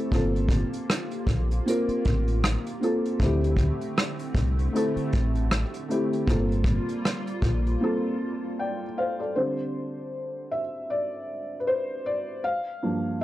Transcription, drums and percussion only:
0.12 kick, closed hi-hat
0.36 closed hi-hat
0.49 kick, closed hi-hat
0.73 closed hi-hat
0.90 cross-stick, closed hi-hat
1.11 closed hi-hat
1.27 kick, closed hi-hat
1.51 closed hi-hat
1.68 closed hi-hat
1.89 closed hi-hat
2.05 kick, closed hi-hat
2.28 closed hi-hat
2.44 cross-stick, closed hi-hat
2.66 closed hi-hat
2.83 closed hi-hat
3.05 closed hi-hat
3.20 kick, closed hi-hat
3.44 closed hi-hat
3.57 kick, closed hi-hat
3.81 closed hi-hat
3.98 cross-stick, closed hi-hat
4.19 closed hi-hat
4.35 kick, closed hi-hat
4.59 closed hi-hat
4.76 closed hi-hat
4.97 closed hi-hat
5.12 kick, closed hi-hat
5.35 closed hi-hat
5.51 cross-stick, closed hi-hat
5.74 closed hi-hat
5.90 closed hi-hat
6.13 closed hi-hat
6.28 kick, closed hi-hat
6.52 closed hi-hat
6.64 kick, closed hi-hat
6.89 closed hi-hat
7.05 cross-stick, closed hi-hat
7.27 closed hi-hat
7.42 kick, closed hi-hat
7.67 closed hi-hat

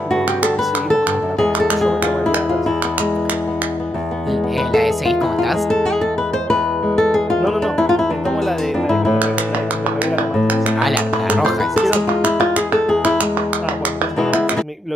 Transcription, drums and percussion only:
0.28 clap
0.43 clap
0.75 clap
1.07 clap
1.55 clap
1.70 clap
2.02 clap
2.34 clap
2.82 clap
2.98 clap
3.30 clap
3.62 clap
9.22 clap
9.38 clap
9.71 clap
10.02 clap
10.50 clap
10.66 clap
10.82 clap
10.97 clap
11.13 clap
11.30 clap
11.78 clap
11.93 clap
12.09 clap
12.25 clap
12.41 clap
12.56 clap
12.72 clap
13.05 clap
13.21 clap
13.37 clap
13.53 clap
13.85 clap
14.02 clap
14.33 clap
14.49 clap

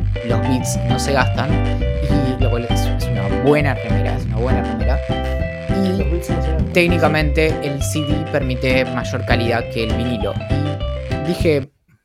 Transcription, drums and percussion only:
0.28 high conga, short guiro
0.43 short guiro
0.59 long guiro
0.74 high conga
0.89 high conga, short guiro
1.05 short guiro
1.20 long guiro
1.35 low conga
1.49 high conga, short guiro
1.65 short guiro
1.80 long guiro
2.09 high conga, low conga, short guiro
2.25 short guiro
2.39 long guiro
2.69 high conga, short guiro
2.85 short guiro
3.00 long guiro
3.29 high conga, short guiro
3.47 short guiro
3.60 long guiro
3.89 high conga, short guiro
4.06 short guiro
4.20 long guiro
4.50 high conga, low conga, short guiro
4.64 short guiro
4.80 long guiro
5.09 high conga, short guiro
5.24 short guiro
5.40 long guiro
5.69 high conga, short guiro
5.84 short guiro
5.99 long guiro
6.29 high conga, short guiro
6.44 short guiro
6.59 high conga, long guiro
6.90 short guiro
7.04 low conga, short guiro
7.19 high conga, long guiro
7.49 high conga, short guiro
7.66 short guiro
7.80 high conga, long guiro
8.10 high conga, short guiro
8.26 short guiro
8.40 high conga, long guiro
8.70 high conga, short guiro
8.85 short guiro
9.00 high conga, long guiro
9.30 high conga, short guiro
9.45 high conga, short guiro
9.59 high conga, long guiro
9.89 high conga, short guiro
10.04 short guiro
10.20 high conga, long guiro
10.36 high conga
10.50 high conga, short guiro
10.66 short guiro
10.81 high conga, long guiro
11.10 high conga, short guiro
11.25 short guiro
11.40 high conga, long guiro

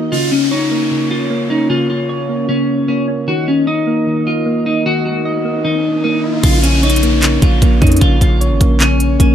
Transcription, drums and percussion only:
6.43 kick, closed hi-hat, crash
6.64 closed hi-hat
6.83 closed hi-hat
6.90 closed hi-hat
6.96 closed hi-hat
7.03 closed hi-hat
7.22 clap, closed hi-hat
7.42 kick, closed hi-hat
7.62 kick, closed hi-hat
7.82 kick, closed hi-hat
7.87 closed hi-hat
7.92 closed hi-hat
7.97 closed hi-hat
8.01 kick, closed hi-hat
8.21 kick, closed hi-hat
8.41 closed hi-hat
8.61 kick, closed hi-hat
8.80 clap, closed hi-hat
9.00 closed hi-hat
9.20 kick, closed hi-hat

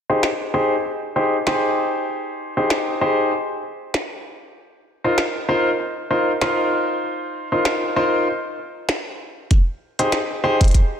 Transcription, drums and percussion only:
0.23 snare
1.47 snare
2.70 snare
3.94 snare
5.18 snare
6.41 snare
7.65 snare
8.89 snare
9.51 kick, closed hi-hat
9.99 closed hi-hat
10.12 snare, closed hi-hat
10.61 kick, closed hi-hat
10.64 closed hi-hat
10.68 closed hi-hat
10.71 kick, closed hi-hat
10.75 closed hi-hat

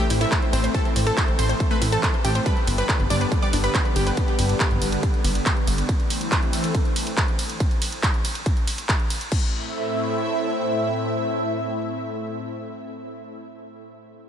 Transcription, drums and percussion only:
0.10 open hi-hat, ride
0.21 closed hi-hat
0.32 kick, clap, closed hi-hat, ride
0.42 closed hi-hat
0.53 open hi-hat, ride
0.64 closed hi-hat
0.74 kick, closed hi-hat, ride
0.85 closed hi-hat
0.96 open hi-hat, ride
1.07 closed hi-hat
1.17 kick, clap, closed hi-hat, ride
1.28 closed hi-hat
1.39 open hi-hat, ride
1.50 closed hi-hat
1.60 kick, closed hi-hat, ride
1.71 closed hi-hat
1.82 open hi-hat, ride
1.92 closed hi-hat
2.03 kick, clap, closed hi-hat, ride
2.14 closed hi-hat
2.25 open hi-hat, ride
2.35 closed hi-hat
2.46 kick, closed hi-hat, ride
2.57 closed hi-hat
2.67 open hi-hat, ride
2.78 closed hi-hat
2.89 kick, clap, closed hi-hat, ride
3.00 closed hi-hat
3.10 open hi-hat, ride
3.21 closed hi-hat
3.32 kick, closed hi-hat, ride
3.42 closed hi-hat
3.53 open hi-hat, ride
3.64 closed hi-hat
3.75 kick, clap, closed hi-hat, ride
3.85 closed hi-hat
3.96 open hi-hat, ride
4.07 closed hi-hat
4.17 kick, closed hi-hat, ride
4.28 closed hi-hat
4.39 open hi-hat, ride
4.49 closed hi-hat
4.60 kick, clap, closed hi-hat, ride
4.71 closed hi-hat
4.82 open hi-hat, ride
4.92 closed hi-hat
5.03 kick, closed hi-hat, ride
5.14 closed hi-hat
5.25 open hi-hat, ride
5.35 closed hi-hat
5.46 kick, clap, closed hi-hat, ride
5.57 closed hi-hat
5.67 open hi-hat, ride
5.78 closed hi-hat
5.89 kick, closed hi-hat, ride
6.00 closed hi-hat
6.10 open hi-hat, ride
6.21 closed hi-hat
6.32 kick, clap, closed hi-hat, ride
6.43 closed hi-hat
6.53 open hi-hat, ride
6.64 closed hi-hat
6.75 kick, closed hi-hat, ride
6.85 closed hi-hat
6.96 open hi-hat, ride
7.07 closed hi-hat
7.17 kick, clap, closed hi-hat, ride
7.28 closed hi-hat
7.39 open hi-hat, ride
7.50 closed hi-hat
7.60 kick, closed hi-hat, ride
7.71 closed hi-hat
7.82 open hi-hat, ride
7.93 closed hi-hat
8.03 kick, clap, closed hi-hat, ride
8.14 closed hi-hat
8.25 open hi-hat, ride
8.35 closed hi-hat
8.46 kick, closed hi-hat, ride
8.57 closed hi-hat
8.67 open hi-hat, ride
8.78 closed hi-hat
8.89 kick, clap, closed hi-hat, ride
9.00 closed hi-hat
9.10 open hi-hat, ride
9.21 closed hi-hat
9.32 kick, crash

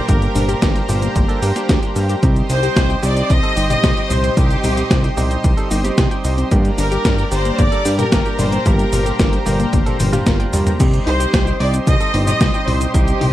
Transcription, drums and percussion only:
0.08 kick, closed hi-hat, cabasa
0.22 closed hi-hat, cabasa
0.35 open hi-hat, high tom, cabasa
0.49 closed hi-hat, cabasa
0.62 kick, snare, closed hi-hat, cabasa
0.76 closed hi-hat, cabasa
0.89 open hi-hat, high tom, cabasa
1.02 closed hi-hat, cabasa
1.16 kick, closed hi-hat, cabasa
1.29 closed hi-hat, cabasa
1.43 open hi-hat, cabasa
1.56 snare, closed hi-hat, cabasa
1.69 kick, snare, closed hi-hat, cabasa
1.83 closed hi-hat, cabasa
1.96 open hi-hat, cabasa
2.10 closed hi-hat, cabasa
2.23 kick, closed hi-hat, cabasa
2.36 closed hi-hat, cabasa
2.50 open hi-hat, cabasa
2.63 closed hi-hat, cabasa
2.76 kick, snare, closed hi-hat, cabasa
2.90 cabasa
3.03 open hi-hat, cabasa
3.17 closed hi-hat, cabasa
3.30 kick, closed hi-hat, cabasa
3.43 closed hi-hat, cabasa
3.57 open hi-hat, cabasa
3.70 closed hi-hat, high tom, cabasa
3.84 kick, snare, closed hi-hat, cabasa
3.97 cabasa
4.10 open hi-hat, high tom, cabasa
4.24 closed hi-hat, cabasa
4.37 kick, closed hi-hat, cabasa
4.50 closed hi-hat, cabasa
4.64 open hi-hat, high tom, cabasa
4.77 closed hi-hat, cabasa
4.91 kick, snare, closed hi-hat, cabasa
5.04 closed hi-hat, cabasa
5.18 open hi-hat, high tom, cabasa
5.31 closed hi-hat, cabasa
5.44 kick, closed hi-hat, cabasa
5.58 closed hi-hat, cabasa
5.71 open hi-hat, cabasa
5.84 snare, closed hi-hat, cabasa
5.98 kick, snare, closed hi-hat, cabasa
6.11 closed hi-hat, cabasa
6.25 open hi-hat, cabasa
6.38 closed hi-hat, cabasa
6.51 kick, closed hi-hat, cabasa
6.65 closed hi-hat, cabasa
6.78 open hi-hat, cabasa
6.92 closed hi-hat, cabasa
7.05 kick, snare, closed hi-hat, cabasa
7.18 cabasa
7.32 open hi-hat, cabasa
7.45 closed hi-hat, cabasa
7.59 kick, closed hi-hat, cabasa
7.72 closed hi-hat, cabasa
7.85 open hi-hat, cabasa
7.99 closed hi-hat, high tom, cabasa
8.12 kick, snare, closed hi-hat, cabasa
8.26 cabasa
8.39 open hi-hat, high tom, cabasa
8.52 closed hi-hat, cabasa
8.66 kick, closed hi-hat, cabasa
8.79 closed hi-hat, cabasa
8.93 open hi-hat, high tom, cabasa
9.06 closed hi-hat, cabasa
9.19 kick, snare, closed hi-hat, cabasa
9.33 closed hi-hat, cabasa
9.46 open hi-hat, high tom, cabasa
9.60 closed hi-hat, cabasa
9.73 kick, closed hi-hat, high tom, cabasa
9.86 closed hi-hat, high tom, cabasa
10.00 open hi-hat, high tom, cabasa
10.13 snare, closed hi-hat, mid tom, cabasa
10.26 kick, snare, closed hi-hat, mid tom, cabasa
10.40 closed hi-hat, cabasa
10.53 mid tom, open hi-hat, cabasa
10.67 closed hi-hat, mid tom, cabasa
10.80 kick, closed hi-hat, crash, cabasa
10.94 closed hi-hat, cabasa
11.07 open hi-hat
11.20 closed hi-hat, cabasa
11.34 kick, snare, closed hi-hat, cabasa
11.47 cabasa
11.60 open hi-hat
11.74 closed hi-hat, cabasa
11.87 kick, closed hi-hat, cabasa
12.01 closed hi-hat, cabasa
12.14 open hi-hat
12.27 closed hi-hat, high tom, cabasa
12.41 kick, snare, closed hi-hat, cabasa
12.54 cabasa
12.68 open hi-hat, high tom
12.81 closed hi-hat, cabasa
12.94 kick, closed hi-hat, cabasa
13.08 closed hi-hat, cabasa
13.21 open hi-hat, high tom

